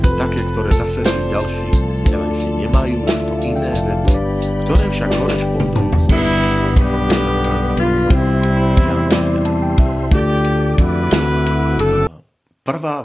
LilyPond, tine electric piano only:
<<
  \new Staff \with { instrumentName = "Tine electric piano" } { \time 6/8 \key g \mixolydian \tempo 4. = 60 << { r2. | r2 <d'' f''>16 <e'' g''>16 <f'' a''>16 <d'' f''>16~ | <d'' f''>16 r4. r16 g''8 a''8 | r2. |
r2 a''16 g''16 e''8 | r2. | } \\ { <c' f' g' a'>4 r8 <c' f' a' d''>4 r8 | <d' f' a' c'' d''>4 r8 <d' e' f' a' e''>4 r8 | <d' g' b' des'' d''>4 r8 <d' g' b' d''>4 r8 | <g b d' g' a' b'>4 r8 <g b d' g' a' b'>4 r8 |
<g c' e' g' c''>4 r8 <g c' e' g' d''>4 r8 | <a d' f' a' d''>4 r8 <c' d' e' fis' aes' a'>4 r8 | } >> }
  \new Staff \with { instrumentName = "Tine electric piano" } { \clef bass \time 6/8 \key g \mixolydian r2. | d4. r4. | g,4. r4. | g,4. r4. |
c4. r4. | d4. d4. | }
>>